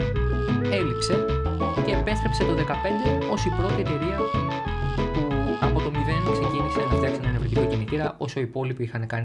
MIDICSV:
0, 0, Header, 1, 6, 480
1, 0, Start_track
1, 0, Key_signature, 3, "major"
1, 0, Tempo, 321716
1, 1198, Time_signature, 4, 2, 24, 8
1, 12048, End_track
2, 0, Start_track
2, 0, Title_t, "Clarinet"
2, 0, Program_c, 0, 71
2, 0, Note_on_c, 0, 71, 84
2, 202, Note_off_c, 0, 71, 0
2, 210, Note_on_c, 0, 68, 78
2, 436, Note_off_c, 0, 68, 0
2, 445, Note_on_c, 0, 68, 80
2, 919, Note_on_c, 0, 71, 92
2, 942, Note_off_c, 0, 68, 0
2, 1175, Note_on_c, 0, 69, 80
2, 1197, Note_off_c, 0, 71, 0
2, 2625, Note_off_c, 0, 69, 0
2, 12048, End_track
3, 0, Start_track
3, 0, Title_t, "Transistor combo organ"
3, 0, Program_c, 1, 18
3, 2389, Note_on_c, 1, 73, 96
3, 2616, Note_off_c, 1, 73, 0
3, 2625, Note_on_c, 1, 71, 90
3, 2873, Note_on_c, 1, 69, 96
3, 2878, Note_off_c, 1, 71, 0
3, 2981, Note_off_c, 1, 69, 0
3, 3120, Note_on_c, 1, 69, 74
3, 3565, Note_off_c, 1, 69, 0
3, 3580, Note_on_c, 1, 71, 104
3, 4034, Note_off_c, 1, 71, 0
3, 4069, Note_on_c, 1, 69, 92
3, 4278, Note_off_c, 1, 69, 0
3, 4296, Note_on_c, 1, 69, 98
3, 4752, Note_off_c, 1, 69, 0
3, 4792, Note_on_c, 1, 71, 99
3, 5017, Note_off_c, 1, 71, 0
3, 5025, Note_on_c, 1, 69, 80
3, 5253, Note_on_c, 1, 66, 77
3, 5254, Note_off_c, 1, 69, 0
3, 5486, Note_off_c, 1, 66, 0
3, 5504, Note_on_c, 1, 66, 89
3, 5615, Note_off_c, 1, 66, 0
3, 5754, Note_on_c, 1, 64, 94
3, 6230, Note_on_c, 1, 73, 97
3, 6250, Note_off_c, 1, 64, 0
3, 6679, Note_off_c, 1, 73, 0
3, 6689, Note_on_c, 1, 69, 96
3, 6925, Note_off_c, 1, 69, 0
3, 6933, Note_on_c, 1, 68, 76
3, 7390, Note_off_c, 1, 68, 0
3, 7426, Note_on_c, 1, 71, 96
3, 7878, Note_off_c, 1, 71, 0
3, 7917, Note_on_c, 1, 68, 83
3, 8129, Note_off_c, 1, 68, 0
3, 8147, Note_on_c, 1, 68, 79
3, 8365, Note_off_c, 1, 68, 0
3, 8383, Note_on_c, 1, 68, 84
3, 8494, Note_off_c, 1, 68, 0
3, 8632, Note_on_c, 1, 71, 93
3, 8741, Note_off_c, 1, 71, 0
3, 8882, Note_on_c, 1, 69, 83
3, 9103, Note_off_c, 1, 69, 0
3, 9121, Note_on_c, 1, 73, 83
3, 9566, Note_off_c, 1, 73, 0
3, 9593, Note_on_c, 1, 73, 90
3, 10496, Note_off_c, 1, 73, 0
3, 12048, End_track
4, 0, Start_track
4, 0, Title_t, "Nylon-string guitar"
4, 0, Program_c, 2, 24
4, 478, Note_on_c, 2, 59, 58
4, 482, Note_on_c, 2, 64, 52
4, 488, Note_on_c, 2, 68, 66
4, 563, Note_off_c, 2, 59, 0
4, 563, Note_off_c, 2, 64, 0
4, 565, Note_off_c, 2, 68, 0
4, 720, Note_on_c, 2, 59, 65
4, 726, Note_on_c, 2, 64, 66
4, 733, Note_on_c, 2, 68, 71
4, 1055, Note_off_c, 2, 59, 0
4, 1058, Note_off_c, 2, 64, 0
4, 1060, Note_off_c, 2, 68, 0
4, 1677, Note_on_c, 2, 61, 70
4, 1684, Note_on_c, 2, 64, 56
4, 1690, Note_on_c, 2, 69, 65
4, 1929, Note_off_c, 2, 61, 0
4, 1933, Note_off_c, 2, 64, 0
4, 1936, Note_off_c, 2, 69, 0
4, 2382, Note_on_c, 2, 61, 69
4, 2396, Note_on_c, 2, 64, 62
4, 2403, Note_on_c, 2, 71, 80
4, 2474, Note_off_c, 2, 61, 0
4, 2481, Note_off_c, 2, 64, 0
4, 2481, Note_off_c, 2, 71, 0
4, 2631, Note_on_c, 2, 61, 88
4, 2645, Note_on_c, 2, 64, 82
4, 2651, Note_on_c, 2, 68, 94
4, 2972, Note_off_c, 2, 61, 0
4, 2975, Note_off_c, 2, 64, 0
4, 2980, Note_off_c, 2, 68, 0
4, 3594, Note_on_c, 2, 61, 69
4, 3598, Note_on_c, 2, 64, 59
4, 3608, Note_on_c, 2, 69, 75
4, 3847, Note_off_c, 2, 61, 0
4, 3850, Note_off_c, 2, 64, 0
4, 3853, Note_off_c, 2, 69, 0
4, 4314, Note_on_c, 2, 61, 64
4, 4322, Note_on_c, 2, 64, 58
4, 4327, Note_on_c, 2, 68, 72
4, 4400, Note_off_c, 2, 61, 0
4, 4402, Note_off_c, 2, 64, 0
4, 4406, Note_off_c, 2, 68, 0
4, 4546, Note_on_c, 2, 61, 74
4, 4556, Note_on_c, 2, 64, 71
4, 4560, Note_on_c, 2, 69, 79
4, 4888, Note_off_c, 2, 61, 0
4, 4890, Note_off_c, 2, 64, 0
4, 4894, Note_off_c, 2, 69, 0
4, 5507, Note_on_c, 2, 61, 65
4, 5518, Note_on_c, 2, 64, 62
4, 5519, Note_on_c, 2, 71, 82
4, 5764, Note_off_c, 2, 61, 0
4, 5767, Note_off_c, 2, 64, 0
4, 5770, Note_off_c, 2, 71, 0
4, 6239, Note_on_c, 2, 61, 62
4, 6250, Note_on_c, 2, 64, 58
4, 6256, Note_on_c, 2, 69, 73
4, 6322, Note_off_c, 2, 61, 0
4, 6327, Note_off_c, 2, 64, 0
4, 6329, Note_off_c, 2, 69, 0
4, 6480, Note_on_c, 2, 61, 67
4, 6486, Note_on_c, 2, 64, 67
4, 6497, Note_on_c, 2, 71, 84
4, 6814, Note_off_c, 2, 61, 0
4, 6818, Note_off_c, 2, 64, 0
4, 6821, Note_off_c, 2, 71, 0
4, 7430, Note_on_c, 2, 59, 69
4, 7443, Note_on_c, 2, 64, 61
4, 7450, Note_on_c, 2, 68, 81
4, 7687, Note_off_c, 2, 59, 0
4, 7689, Note_off_c, 2, 64, 0
4, 7695, Note_off_c, 2, 68, 0
4, 8158, Note_on_c, 2, 59, 64
4, 8170, Note_on_c, 2, 64, 55
4, 8172, Note_on_c, 2, 68, 69
4, 8243, Note_off_c, 2, 59, 0
4, 8245, Note_off_c, 2, 64, 0
4, 8249, Note_off_c, 2, 68, 0
4, 8393, Note_on_c, 2, 59, 69
4, 8399, Note_on_c, 2, 64, 74
4, 8408, Note_on_c, 2, 68, 81
4, 8731, Note_off_c, 2, 59, 0
4, 8735, Note_off_c, 2, 64, 0
4, 8737, Note_off_c, 2, 68, 0
4, 9354, Note_on_c, 2, 61, 68
4, 9361, Note_on_c, 2, 64, 62
4, 9369, Note_on_c, 2, 69, 81
4, 9608, Note_off_c, 2, 61, 0
4, 9611, Note_off_c, 2, 64, 0
4, 9614, Note_off_c, 2, 69, 0
4, 10077, Note_on_c, 2, 61, 61
4, 10082, Note_on_c, 2, 64, 60
4, 10092, Note_on_c, 2, 69, 70
4, 10161, Note_off_c, 2, 61, 0
4, 10165, Note_off_c, 2, 64, 0
4, 10168, Note_off_c, 2, 69, 0
4, 10313, Note_on_c, 2, 61, 90
4, 10322, Note_on_c, 2, 64, 76
4, 10329, Note_on_c, 2, 69, 92
4, 10652, Note_off_c, 2, 61, 0
4, 10655, Note_off_c, 2, 64, 0
4, 10659, Note_off_c, 2, 69, 0
4, 11274, Note_on_c, 2, 61, 75
4, 11280, Note_on_c, 2, 64, 73
4, 11286, Note_on_c, 2, 69, 96
4, 11528, Note_off_c, 2, 61, 0
4, 11532, Note_off_c, 2, 64, 0
4, 11533, Note_off_c, 2, 69, 0
4, 11983, Note_on_c, 2, 61, 73
4, 11990, Note_on_c, 2, 64, 66
4, 11995, Note_on_c, 2, 69, 84
4, 12048, Note_off_c, 2, 61, 0
4, 12048, Note_off_c, 2, 64, 0
4, 12048, Note_off_c, 2, 69, 0
4, 12048, End_track
5, 0, Start_track
5, 0, Title_t, "Upright bass"
5, 0, Program_c, 3, 32
5, 3, Note_on_c, 3, 32, 84
5, 193, Note_off_c, 3, 32, 0
5, 237, Note_on_c, 3, 35, 93
5, 621, Note_off_c, 3, 35, 0
5, 717, Note_on_c, 3, 32, 90
5, 1101, Note_off_c, 3, 32, 0
5, 1195, Note_on_c, 3, 33, 85
5, 1772, Note_off_c, 3, 33, 0
5, 1914, Note_on_c, 3, 37, 82
5, 2107, Note_off_c, 3, 37, 0
5, 2153, Note_on_c, 3, 40, 82
5, 2538, Note_off_c, 3, 40, 0
5, 2628, Note_on_c, 3, 35, 77
5, 2848, Note_off_c, 3, 35, 0
5, 2875, Note_on_c, 3, 33, 79
5, 3092, Note_off_c, 3, 33, 0
5, 3116, Note_on_c, 3, 33, 81
5, 3884, Note_off_c, 3, 33, 0
5, 4070, Note_on_c, 3, 37, 86
5, 4264, Note_off_c, 3, 37, 0
5, 4545, Note_on_c, 3, 40, 94
5, 4741, Note_off_c, 3, 40, 0
5, 5033, Note_on_c, 3, 33, 90
5, 5803, Note_off_c, 3, 33, 0
5, 5989, Note_on_c, 3, 37, 82
5, 6184, Note_off_c, 3, 37, 0
5, 6472, Note_on_c, 3, 40, 97
5, 6666, Note_off_c, 3, 40, 0
5, 6955, Note_on_c, 3, 28, 88
5, 7724, Note_off_c, 3, 28, 0
5, 7921, Note_on_c, 3, 32, 86
5, 8111, Note_off_c, 3, 32, 0
5, 8395, Note_on_c, 3, 35, 98
5, 8588, Note_off_c, 3, 35, 0
5, 8879, Note_on_c, 3, 33, 86
5, 9646, Note_off_c, 3, 33, 0
5, 9840, Note_on_c, 3, 37, 81
5, 10031, Note_off_c, 3, 37, 0
5, 10313, Note_on_c, 3, 40, 88
5, 10507, Note_off_c, 3, 40, 0
5, 10790, Note_on_c, 3, 33, 91
5, 11562, Note_off_c, 3, 33, 0
5, 11755, Note_on_c, 3, 37, 79
5, 11948, Note_off_c, 3, 37, 0
5, 12048, End_track
6, 0, Start_track
6, 0, Title_t, "Drums"
6, 9, Note_on_c, 9, 65, 62
6, 13, Note_on_c, 9, 73, 68
6, 158, Note_off_c, 9, 65, 0
6, 162, Note_off_c, 9, 73, 0
6, 230, Note_on_c, 9, 63, 34
6, 239, Note_on_c, 9, 65, 61
6, 245, Note_on_c, 9, 74, 64
6, 379, Note_off_c, 9, 63, 0
6, 388, Note_off_c, 9, 65, 0
6, 394, Note_off_c, 9, 74, 0
6, 711, Note_on_c, 9, 63, 81
6, 720, Note_on_c, 9, 73, 61
6, 727, Note_on_c, 9, 65, 68
6, 860, Note_off_c, 9, 63, 0
6, 870, Note_off_c, 9, 73, 0
6, 876, Note_off_c, 9, 65, 0
6, 962, Note_on_c, 9, 73, 69
6, 969, Note_on_c, 9, 65, 65
6, 1111, Note_off_c, 9, 73, 0
6, 1118, Note_off_c, 9, 65, 0
6, 1195, Note_on_c, 9, 63, 37
6, 1199, Note_on_c, 9, 74, 59
6, 1204, Note_on_c, 9, 65, 62
6, 1344, Note_off_c, 9, 63, 0
6, 1348, Note_off_c, 9, 74, 0
6, 1353, Note_off_c, 9, 65, 0
6, 1677, Note_on_c, 9, 63, 91
6, 1679, Note_on_c, 9, 73, 68
6, 1680, Note_on_c, 9, 65, 66
6, 1827, Note_off_c, 9, 63, 0
6, 1828, Note_off_c, 9, 73, 0
6, 1829, Note_off_c, 9, 65, 0
6, 1913, Note_on_c, 9, 73, 60
6, 1915, Note_on_c, 9, 63, 63
6, 1931, Note_on_c, 9, 65, 62
6, 2063, Note_off_c, 9, 73, 0
6, 2065, Note_off_c, 9, 63, 0
6, 2080, Note_off_c, 9, 65, 0
6, 2159, Note_on_c, 9, 74, 59
6, 2165, Note_on_c, 9, 63, 35
6, 2173, Note_on_c, 9, 65, 72
6, 2308, Note_off_c, 9, 74, 0
6, 2314, Note_off_c, 9, 63, 0
6, 2322, Note_off_c, 9, 65, 0
6, 2420, Note_on_c, 9, 65, 85
6, 2569, Note_off_c, 9, 65, 0
6, 2632, Note_on_c, 9, 73, 64
6, 2642, Note_on_c, 9, 63, 83
6, 2647, Note_on_c, 9, 66, 86
6, 2781, Note_off_c, 9, 73, 0
6, 2791, Note_off_c, 9, 63, 0
6, 2797, Note_off_c, 9, 66, 0
6, 2873, Note_on_c, 9, 73, 66
6, 2894, Note_on_c, 9, 66, 88
6, 3022, Note_off_c, 9, 73, 0
6, 3043, Note_off_c, 9, 66, 0
6, 3112, Note_on_c, 9, 74, 71
6, 3118, Note_on_c, 9, 63, 36
6, 3126, Note_on_c, 9, 65, 59
6, 3262, Note_off_c, 9, 74, 0
6, 3267, Note_off_c, 9, 63, 0
6, 3275, Note_off_c, 9, 65, 0
6, 3356, Note_on_c, 9, 63, 64
6, 3505, Note_off_c, 9, 63, 0
6, 3592, Note_on_c, 9, 73, 67
6, 3594, Note_on_c, 9, 63, 92
6, 3606, Note_on_c, 9, 65, 63
6, 3742, Note_off_c, 9, 73, 0
6, 3743, Note_off_c, 9, 63, 0
6, 3755, Note_off_c, 9, 65, 0
6, 3828, Note_on_c, 9, 73, 60
6, 3839, Note_on_c, 9, 63, 65
6, 3846, Note_on_c, 9, 65, 60
6, 3978, Note_off_c, 9, 73, 0
6, 3988, Note_off_c, 9, 63, 0
6, 3995, Note_off_c, 9, 65, 0
6, 4073, Note_on_c, 9, 63, 37
6, 4074, Note_on_c, 9, 74, 70
6, 4087, Note_on_c, 9, 65, 70
6, 4222, Note_off_c, 9, 63, 0
6, 4224, Note_off_c, 9, 74, 0
6, 4237, Note_off_c, 9, 65, 0
6, 4543, Note_on_c, 9, 63, 78
6, 4558, Note_on_c, 9, 73, 69
6, 4560, Note_on_c, 9, 65, 72
6, 4692, Note_off_c, 9, 63, 0
6, 4707, Note_off_c, 9, 73, 0
6, 4709, Note_off_c, 9, 65, 0
6, 4796, Note_on_c, 9, 65, 65
6, 4801, Note_on_c, 9, 73, 78
6, 4946, Note_off_c, 9, 65, 0
6, 4950, Note_off_c, 9, 73, 0
6, 5023, Note_on_c, 9, 63, 36
6, 5037, Note_on_c, 9, 74, 65
6, 5039, Note_on_c, 9, 65, 60
6, 5172, Note_off_c, 9, 63, 0
6, 5187, Note_off_c, 9, 74, 0
6, 5188, Note_off_c, 9, 65, 0
6, 5506, Note_on_c, 9, 63, 86
6, 5511, Note_on_c, 9, 73, 69
6, 5512, Note_on_c, 9, 65, 59
6, 5655, Note_off_c, 9, 63, 0
6, 5661, Note_off_c, 9, 65, 0
6, 5661, Note_off_c, 9, 73, 0
6, 5747, Note_on_c, 9, 63, 60
6, 5747, Note_on_c, 9, 64, 58
6, 5747, Note_on_c, 9, 73, 63
6, 5764, Note_on_c, 9, 65, 62
6, 5896, Note_off_c, 9, 63, 0
6, 5896, Note_off_c, 9, 64, 0
6, 5896, Note_off_c, 9, 73, 0
6, 5913, Note_off_c, 9, 65, 0
6, 5989, Note_on_c, 9, 63, 36
6, 5993, Note_on_c, 9, 74, 64
6, 5997, Note_on_c, 9, 65, 62
6, 6139, Note_off_c, 9, 63, 0
6, 6142, Note_off_c, 9, 74, 0
6, 6146, Note_off_c, 9, 65, 0
6, 6472, Note_on_c, 9, 63, 85
6, 6472, Note_on_c, 9, 64, 77
6, 6474, Note_on_c, 9, 73, 60
6, 6480, Note_on_c, 9, 65, 65
6, 6621, Note_off_c, 9, 63, 0
6, 6621, Note_off_c, 9, 64, 0
6, 6623, Note_off_c, 9, 73, 0
6, 6629, Note_off_c, 9, 65, 0
6, 6720, Note_on_c, 9, 73, 77
6, 6735, Note_on_c, 9, 65, 64
6, 6869, Note_off_c, 9, 73, 0
6, 6884, Note_off_c, 9, 65, 0
6, 6945, Note_on_c, 9, 63, 34
6, 6961, Note_on_c, 9, 74, 71
6, 6980, Note_on_c, 9, 65, 64
6, 7094, Note_off_c, 9, 63, 0
6, 7110, Note_off_c, 9, 74, 0
6, 7129, Note_off_c, 9, 65, 0
6, 7190, Note_on_c, 9, 63, 70
6, 7340, Note_off_c, 9, 63, 0
6, 7422, Note_on_c, 9, 63, 94
6, 7435, Note_on_c, 9, 73, 68
6, 7447, Note_on_c, 9, 65, 68
6, 7571, Note_off_c, 9, 63, 0
6, 7584, Note_off_c, 9, 73, 0
6, 7597, Note_off_c, 9, 65, 0
6, 7663, Note_on_c, 9, 63, 62
6, 7674, Note_on_c, 9, 73, 61
6, 7677, Note_on_c, 9, 65, 57
6, 7813, Note_off_c, 9, 63, 0
6, 7823, Note_off_c, 9, 73, 0
6, 7826, Note_off_c, 9, 65, 0
6, 7906, Note_on_c, 9, 63, 36
6, 7916, Note_on_c, 9, 74, 63
6, 7918, Note_on_c, 9, 65, 61
6, 8055, Note_off_c, 9, 63, 0
6, 8065, Note_off_c, 9, 74, 0
6, 8067, Note_off_c, 9, 65, 0
6, 8382, Note_on_c, 9, 63, 83
6, 8397, Note_on_c, 9, 73, 61
6, 8406, Note_on_c, 9, 65, 71
6, 8531, Note_off_c, 9, 63, 0
6, 8546, Note_off_c, 9, 73, 0
6, 8555, Note_off_c, 9, 65, 0
6, 8639, Note_on_c, 9, 73, 69
6, 8647, Note_on_c, 9, 65, 67
6, 8788, Note_off_c, 9, 73, 0
6, 8796, Note_off_c, 9, 65, 0
6, 8862, Note_on_c, 9, 63, 35
6, 8873, Note_on_c, 9, 65, 69
6, 8877, Note_on_c, 9, 74, 70
6, 9012, Note_off_c, 9, 63, 0
6, 9022, Note_off_c, 9, 65, 0
6, 9026, Note_off_c, 9, 74, 0
6, 9109, Note_on_c, 9, 63, 72
6, 9258, Note_off_c, 9, 63, 0
6, 9346, Note_on_c, 9, 63, 84
6, 9356, Note_on_c, 9, 73, 67
6, 9363, Note_on_c, 9, 65, 61
6, 9496, Note_off_c, 9, 63, 0
6, 9505, Note_off_c, 9, 73, 0
6, 9512, Note_off_c, 9, 65, 0
6, 9586, Note_on_c, 9, 63, 73
6, 9586, Note_on_c, 9, 64, 62
6, 9590, Note_on_c, 9, 73, 59
6, 9606, Note_on_c, 9, 65, 85
6, 9735, Note_off_c, 9, 63, 0
6, 9735, Note_off_c, 9, 64, 0
6, 9739, Note_off_c, 9, 73, 0
6, 9755, Note_off_c, 9, 65, 0
6, 9828, Note_on_c, 9, 63, 36
6, 9831, Note_on_c, 9, 74, 69
6, 9839, Note_on_c, 9, 65, 89
6, 9978, Note_off_c, 9, 63, 0
6, 9980, Note_off_c, 9, 74, 0
6, 9988, Note_off_c, 9, 65, 0
6, 10073, Note_on_c, 9, 66, 102
6, 10222, Note_off_c, 9, 66, 0
6, 10308, Note_on_c, 9, 73, 61
6, 10317, Note_on_c, 9, 63, 80
6, 10317, Note_on_c, 9, 64, 81
6, 10321, Note_on_c, 9, 66, 72
6, 10457, Note_off_c, 9, 73, 0
6, 10466, Note_off_c, 9, 63, 0
6, 10466, Note_off_c, 9, 64, 0
6, 10470, Note_off_c, 9, 66, 0
6, 10543, Note_on_c, 9, 73, 69
6, 10563, Note_on_c, 9, 66, 79
6, 10692, Note_off_c, 9, 73, 0
6, 10712, Note_off_c, 9, 66, 0
6, 10785, Note_on_c, 9, 74, 66
6, 10797, Note_on_c, 9, 65, 65
6, 10804, Note_on_c, 9, 63, 38
6, 10934, Note_off_c, 9, 74, 0
6, 10946, Note_off_c, 9, 65, 0
6, 10953, Note_off_c, 9, 63, 0
6, 11032, Note_on_c, 9, 63, 68
6, 11182, Note_off_c, 9, 63, 0
6, 11272, Note_on_c, 9, 73, 66
6, 11273, Note_on_c, 9, 63, 91
6, 11279, Note_on_c, 9, 65, 65
6, 11422, Note_off_c, 9, 63, 0
6, 11422, Note_off_c, 9, 73, 0
6, 11428, Note_off_c, 9, 65, 0
6, 11509, Note_on_c, 9, 73, 68
6, 11524, Note_on_c, 9, 65, 55
6, 11658, Note_off_c, 9, 73, 0
6, 11673, Note_off_c, 9, 65, 0
6, 11749, Note_on_c, 9, 63, 38
6, 11751, Note_on_c, 9, 74, 69
6, 11758, Note_on_c, 9, 65, 61
6, 11899, Note_off_c, 9, 63, 0
6, 11900, Note_off_c, 9, 74, 0
6, 11907, Note_off_c, 9, 65, 0
6, 12048, End_track
0, 0, End_of_file